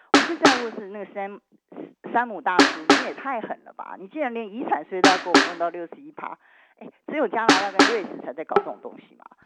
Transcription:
0.14 cross-stick medium
0.14 snare loud
0.45 cross-stick loud
0.45 snare loud
2.59 cross-stick medium
2.59 snare loud
2.90 cross-stick loud
2.90 snare loud
5.04 cross-stick medium
5.04 snare loud
5.34 cross-stick loud
5.34 snare loud
7.49 cross-stick medium
7.49 snare loud
7.79 cross-stick loud
7.79 snare loud
8.56 cross-stick medium

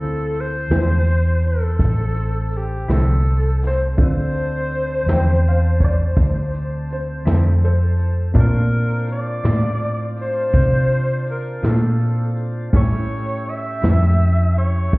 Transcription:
0.00 0.67 D2 medium
0.00 3.93 C4 soft
0.00 3.94 C4 medium
0.00 3.93 E4 soft
0.00 3.93 F4 soft
0.00 0.42 A4 loud
0.00 3.94 A4 medium
0.34 closed hi-hat soft
0.40 1.46 C5 loud
0.70 1.76 E2 medium
0.70 0.93 D3 soft
0.70 0.93 F3 soft
0.70 0.93 C4 soft
0.70 0.93 E4 soft
0.70 snare medium
0.70 closed hi-hat medium
1.07 closed hi-hat medium
1.43 closed hi-hat soft
1.47 2.59 A4 medium
1.79 2.85 A1 medium
1.79 kick medium
1.79 snare soft
1.79 closed hi-hat medium
2.15 closed hi-hat medium
2.52 closed hi-hat soft
2.57 2.91 G4 medium
2.88 3.95 C2 medium
2.88 3.11 D3 soft
2.88 3.11 F3 soft
2.88 3.11 C4 medium
2.88 3.10 E4 medium
2.88 snare loud
2.88 closed hi-hat medium
2.93 3.59 A4 medium
3.26 closed hi-hat medium
3.62 snare soft
3.62 closed hi-hat medium
3.67 3.82 C5 medium
3.97 5.04 D2 medium
3.97 8.30 C4 soft
3.97 8.32 C4 medium
3.97 8.31 D4 soft
3.97 8.31 F4 soft
3.97 8.31 A4 soft
3.97 8.32 A4 medium
3.97 kick loud
3.97 closed hi-hat medium
4.02 6.87 C5 medium
4.34 closed hi-hat medium
4.71 closed hi-hat medium
5.06 6.12 E2 medium
5.06 5.30 F3 medium
5.06 5.30 C4 medium
5.06 5.29 E4 medium
5.06 snare loud
5.06 closed hi-hat medium
5.10 5.30 D3 soft
5.10 5.44 G5 medium
5.44 closed hi-hat medium
5.48 5.81 F5 medium
5.80 5.84 C#5 soft
5.80 kick medium
5.80 closed hi-hat medium
5.84 6.88 D5 medium
6.17 7.23 D2 medium
6.17 kick loud
6.17 closed hi-hat medium
6.53 closed hi-hat medium
6.90 7.26 C5 medium
6.90 closed hi-hat soft
7.25 8.32 F2 medium
7.25 7.48 D3 medium
7.25 7.48 F3 medium
7.25 7.48 C4 medium
7.25 7.47 E4 medium
7.25 7.62 A4 medium
7.25 snare loud
7.25 closed hi-hat medium
7.63 8.14 A4 medium
7.63 8.16 C5 medium
7.63 closed hi-hat medium
7.99 closed hi-hat soft
8.33 8.56 A#2 medium
8.33 9.41 A#2 medium
8.33 8.57 A3 medium
8.33 12.69 C4 soft
8.33 12.70 C4 medium
8.33 12.69 D4 soft
8.33 8.57 D4 medium
8.33 12.70 D4 medium
8.33 12.70 F4 soft
8.33 8.57 F4 medium
8.33 12.70 F4 medium
8.33 12.70 A5 soft
8.33 12.70 A5 medium
8.33 kick medium
8.33 closed hi-hat medium
8.40 9.06 A#4 medium
8.71 closed hi-hat medium
9.07 closed hi-hat medium
9.12 10.16 D5 loud
9.44 10.51 A2 medium
9.44 9.67 A#2 soft
9.44 9.67 A3 soft
9.44 9.66 D4 soft
9.44 9.66 F4 medium
9.44 snare loud
9.44 closed hi-hat medium
9.81 closed hi-hat medium
10.17 closed hi-hat soft
10.22 11.25 C5 medium
10.53 11.60 C3 medium
10.53 kick medium
10.53 closed hi-hat medium
10.90 closed hi-hat medium
11.26 closed hi-hat soft
11.31 11.68 A#4 medium
11.63 12.70 A#2 medium
11.63 11.86 A#2 soft
11.63 11.86 A3 soft
11.63 11.86 D4 soft
11.63 11.85 F4 medium
11.63 12.38 A4 medium
11.63 snare medium
11.63 closed hi-hat medium
12.00 closed hi-hat medium
12.36 closed hi-hat medium
12.73 12.95 A2 medium
12.73 13.80 A2 medium
12.73 12.96 G3 medium
12.73 14.98 C#4 soft
12.73 14.98 C#4 medium
12.73 12.96 C#4 medium
12.73 14.98 E4 medium
12.73 14.98 E4 soft
12.73 12.96 E4 medium
12.73 14.98 G4 soft
12.73 14.98 G4 medium
12.73 14.98 A4 medium
12.73 14.98 A4 soft
12.73 13.51 C#5 medium
12.73 kick medium
12.73 closed hi-hat medium
13.10 closed hi-hat medium
13.47 14.57 E5 loud
13.47 closed hi-hat medium
13.82 14.90 F2 medium
13.82 14.05 A2 soft
13.82 14.05 G3 soft
13.82 14.05 C#4 medium
13.82 14.04 E4 soft
13.82 snare medium
13.82 closed hi-hat medium
14.20 closed hi-hat medium
14.56 14.98 C#5 loud
14.56 closed hi-hat soft
14.93 14.98 E2 medium
14.93 kick loud
14.93 snare soft
14.93 closed hi-hat medium

